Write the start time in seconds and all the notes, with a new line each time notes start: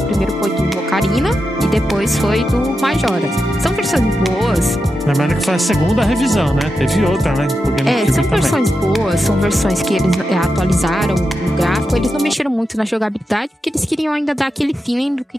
Already playing: G3 C4 D4 E4 G4 A#4 E5 C6
0.00 cabasa
0.09 D2 F3 C4 C6 D6, kick
0.14 D4 E4 A4, cabasa
0.29 cabasa
0.43 cabasa
0.58 D2, cabasa
0.72 finger snap, cabasa
1.01 D2, cabasa
1.17 kick, cabasa
1.31 kick, cabasa
1.58 D2 F3 C4 D4 E4 A4, cabasa
1.75 kick, cabasa
1.90 finger snap, cabasa
2.05 D2, cabasa
2.17 F3 C4 D4 E4 A4, cabasa
2.35 cabasa
2.45 A#1 G3 C4 D4 G4 A#5, kick
2.49 F4 G4 F5, cabasa
2.64 cabasa
2.79 cabasa
2.93 A#1, cabasa
3.08 finger snap, cabasa
3.37 A#1, cabasa
3.52 kick, cabasa
3.67 cabasa
3.94 A#1 G3 C4 D4 F4 A#4, kick, cabasa
4.12 cabasa
4.26 finger snap, cabasa
4.40 A#1, cabasa
4.53 G3 C4 D4 F4, kick, cabasa
4.57 A#4
4.71 cabasa
4.81 G1 F3 B3 D4 E5 A5 B5, kick
4.85 E4 A4, cabasa
5.00 cabasa
5.15 cabasa
5.29 G1, cabasa
5.43 finger snap, cabasa
5.73 G1, cabasa
5.88 kick, cabasa
6.02 kick, cabasa
6.29 G1 F3 B3 D4 E4 A4, cabasa
6.47 kick, cabasa
6.61 finger snap, cabasa
6.76 G1, cabasa
6.89 F3 B3 D4 E4 A4, cabasa
7.06 cabasa
7.16 C2 G3 C4 D4 C6, kick
7.20 E4 G4 A4, cabasa
7.35 cabasa
7.50 cabasa
7.64 C2, cabasa
7.78 finger snap, cabasa
8.08 C2, cabasa
8.23 kick, cabasa
8.37 cabasa
8.52 cabasa
8.65 G1 G3 C4 D4 E4 A#4, kick, cabasa
8.82 cabasa
8.95 finger snap, cabasa
9.11 G1, cabasa
9.23 G3 C4 D4 E4 A#4, cabasa
9.41 cabasa
9.50 D2 F3 C4 C6
9.54 D4 E4 A4 D6, kick, closed hi-hat, cabasa
9.70 closed hi-hat, cabasa
9.84 cabasa
9.99 D2, closed hi-hat, cabasa
10.13 finger snap, closed hi-hat, cabasa
10.43 D2, cabasa
10.57 kick, closed hi-hat, cabasa
10.72 kick, closed hi-hat, cabasa
10.87 closed hi-hat
10.99 D2 F3 C4 D4 E4 A4, cabasa
11.16 kick, closed hi-hat, cabasa
11.31 finger snap, closed hi-hat, cabasa
11.46 D2, cabasa
11.58 F3 C4 D4 E4 A4, cabasa
11.75 closed hi-hat, cabasa
11.85 A#1 G3 C4 F5 A#5
11.89 D4 F4 G4, kick, closed hi-hat, cabasa
12.05 closed hi-hat, cabasa
12.19 cabasa